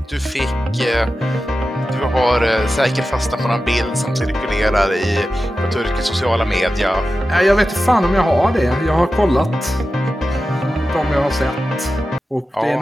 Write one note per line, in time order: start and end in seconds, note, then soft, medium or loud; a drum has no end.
0.12 0.30 C#2 medium
0.25 0.34 D#4 medium
0.39 0.68 C2 loud
0.39 4.44 C3 medium
0.39 4.44 G3 medium
0.39 0.61 A#3 medium
0.39 4.44 A#3 medium
0.39 0.61 D#4 medium
0.39 4.44 D#4 medium
0.39 0.61 G4 medium
0.39 0.61 C5 medium
0.39 4.44 D5 medium
0.53 muted clean electric guitar stroke soft
0.66 0.84 C3 medium
0.66 0.75 C4 medium
0.80 1.02 A#3 medium
0.80 0.89 C4 medium
0.80 1.02 D#4 medium
0.80 1.02 G4 medium
0.80 1.02 C5 medium
0.94 1.11 C2 loud
1.07 1.16 A#3 medium
1.21 1.39 C3 loud
1.21 1.36 A#3 medium
1.21 1.36 D#4 medium
1.21 1.36 G4 medium
1.21 1.36 C5 medium
1.21 muted clean electric guitar stroke soft
1.35 1.44 A#3 medium
1.48 1.66 C2 medium
1.48 1.85 A#3 medium
1.48 1.85 D#4 medium
1.48 1.85 G4 medium
1.48 1.85 C5 medium
1.62 1.71 C4 medium
1.75 1.84 C3 loud
1.75 muted clean electric guitar stroke soft
1.89 1.98 C3 loud
1.89 1.98 C4 medium
2.03 2.21 D2 medium
2.03 2.12 D#4 medium
2.16 2.38 A#3 medium
2.16 2.38 D#4 medium
2.16 2.38 G4 medium
2.16 2.39 C5 medium
2.16 muted clean electric guitar stroke soft
2.30 2.48 C#2 medium
2.44 2.53 D#4 medium
2.57 2.75 C2 loud
2.57 2.79 A#3 medium
2.57 2.79 D#4 medium
2.57 2.79 G4 medium
2.57 2.79 C5 medium
2.71 muted clean electric guitar stroke soft
2.85 3.02 C3 loud
2.85 2.94 C4 medium
2.98 3.20 A#3 medium
2.98 3.07 C4 medium
2.98 3.20 D#4 medium
2.98 3.20 G4 medium
2.98 3.20 D#5 medium
3.12 3.30 C2 loud
3.26 3.35 A#3 medium
3.39 3.57 C3 loud
3.39 3.54 A#3 medium
3.39 3.54 D#4 medium
3.39 3.54 G4 medium
3.39 3.54 C5 medium
3.39 muted clean electric guitar stroke soft
3.53 3.62 A#3 medium
3.66 3.84 C2 loud
3.66 4.03 A#3 medium
3.66 4.03 D#4 medium
3.66 4.03 G4 medium
3.66 4.03 C5 medium
3.80 3.89 C4 medium
3.94 4.03 C3 loud
3.94 muted clean electric guitar stroke soft
4.07 4.22 C3 loud
4.07 4.16 C4 medium
4.21 4.39 F#1 loud
4.21 4.30 D#4 medium
4.34 4.48 A#3 medium
4.34 4.48 D#4 medium
4.34 4.46 G4 medium
4.34 4.47 C5 medium
4.34 muted clean electric guitar stroke soft
4.48 4.84 F1 loud
4.48 5.02 G#3 medium
4.48 9.08 G#3 medium
4.48 5.03 F4 medium
4.48 9.08 F4 medium
4.48 5.03 G4 medium
4.48 6.64 G4 medium
4.48 5.03 C5 loud
4.62 4.71 D#4 medium
4.89 muted clean electric guitar stroke soft
5.03 5.21 F2 loud
5.03 5.12 C4 medium
5.16 5.38 G#3 medium
5.16 5.25 C4 medium
5.16 5.38 F4 medium
5.16 5.38 G4 medium
5.16 5.38 C5 loud
5.30 5.48 F1 loud
5.44 5.53 A#3 medium
5.57 5.75 F2 loud
5.57 5.72 G#3 medium
5.57 5.72 F4 medium
5.57 5.72 G4 medium
5.57 5.72 C5 medium
5.57 muted clean electric guitar stroke soft
5.71 5.80 A#3 medium
5.84 6.02 F1 loud
5.84 6.21 G#3 medium
5.84 6.21 F4 medium
5.84 6.21 G4 medium
5.84 6.21 C5 medium
5.98 6.07 C4 medium
6.12 6.21 F2 loud
6.12 muted clean electric guitar stroke soft
6.25 6.41 F2 loud
6.25 6.35 C4 medium
6.39 6.57 G1 loud
6.39 6.48 D#4 medium
6.53 6.75 G#3 medium
6.53 6.75 F4 medium
6.53 6.75 G4 medium
6.53 6.75 C5 medium
6.53 muted clean electric guitar stroke soft
6.66 6.84 F#1 medium
6.66 9.09 G4 loud
6.81 6.89 D#4 medium
6.94 7.22 F1 loud
6.94 7.16 G#3 medium
6.94 7.16 F4 medium
6.94 7.16 G4 medium
6.94 7.16 C5 medium
7.08 muted clean electric guitar stroke soft
7.21 7.39 F2 loud
7.21 7.30 C4 medium
7.34 7.56 G#3 medium
7.34 7.44 C4 medium
7.34 7.57 F4 medium
7.34 7.57 G4 medium
7.34 7.57 C5 medium
7.48 7.66 F1 loud
7.62 7.71 A#3 medium
7.75 7.93 F2 loud
7.75 7.90 G#3 medium
7.75 7.90 F4 medium
7.75 7.90 G4 medium
7.75 7.90 C5 medium
7.75 muted clean electric guitar stroke soft
7.90 7.99 A#3 medium
8.02 8.21 F1 loud
8.02 8.39 G#3 medium
8.02 8.39 F4 medium
8.02 8.39 G4 medium
8.02 8.39 C5 loud
8.17 8.26 G#3 medium
8.30 8.39 F2 loud
8.30 muted clean electric guitar stroke soft
8.44 8.53 F2 loud
8.44 8.53 A#3 medium
8.57 8.75 D2 medium
8.57 8.67 A#3 medium
8.71 8.93 G#3 medium
8.71 8.93 F4 medium
8.71 8.93 G4 medium
8.71 8.93 C5 loud
8.71 muted clean electric guitar stroke soft
8.85 9.02 C#2 medium
8.99 9.08 C4 medium
9.12 9.41 C2 loud
9.12 12.18 C3 medium
9.12 12.18 G3 medium
9.12 9.34 A#3 medium
9.12 12.18 A#3 medium
9.12 9.34 D#4 medium
9.12 12.18 D#4 medium
9.12 9.34 G4 medium
9.12 9.34 C5 loud
9.12 12.18 D5 medium
9.26 muted clean electric guitar stroke soft
9.39 9.57 C3 medium
9.39 9.48 C4 medium
9.53 9.75 A#3 medium
9.53 9.62 C4 medium
9.53 9.75 D#4 medium
9.53 9.75 G4 medium
9.53 9.75 C5 medium
9.67 9.84 C2 medium
9.80 9.89 A#3 medium
9.93 10.11 C3 loud
9.93 10.08 A#3 medium
9.93 10.08 D#4 medium
9.93 10.08 G4 medium
9.93 10.08 C5 medium
9.93 muted clean electric guitar stroke soft
10.08 10.16 A#3 medium
10.21 10.39 C2 loud
10.21 10.58 A#3 medium
10.21 10.58 D#4 medium
10.21 10.58 G4 medium
10.21 10.58 C5 loud
10.35 10.44 C4 medium
10.48 10.57 C3 loud
10.48 muted clean electric guitar stroke soft
10.62 10.71 C3 loud
10.62 10.71 C4 medium
10.76 10.93 D2 medium
10.76 10.85 D#4 medium
10.89 11.11 A#3 medium
10.89 11.11 D#4 medium
10.89 11.11 G4 medium
10.89 11.11 C5 medium
10.89 muted clean electric guitar stroke soft
11.03 11.21 C#2 medium
11.17 11.26 D#4 medium
11.30 11.48 C2 loud
11.30 11.52 A#3 medium
11.30 11.52 D#4 medium
11.30 11.52 G4 medium
11.30 11.52 C5 medium
11.44 muted clean electric guitar stroke soft
11.57 11.75 C3 loud
11.57 11.66 C4 medium
11.71 11.93 A#3 medium
11.71 11.80 C4 medium
11.71 11.93 D#4 medium
11.71 11.93 G4 medium
11.71 11.93 C5 medium
11.85 12.02 C2 loud
11.99 12.07 A#3 medium
12.11 12.18 C3 loud
12.11 12.18 A#3 medium
12.11 12.18 D#4 medium
12.11 12.18 G4 medium
12.11 12.18 C5 medium
12.11 muted clean electric guitar stroke soft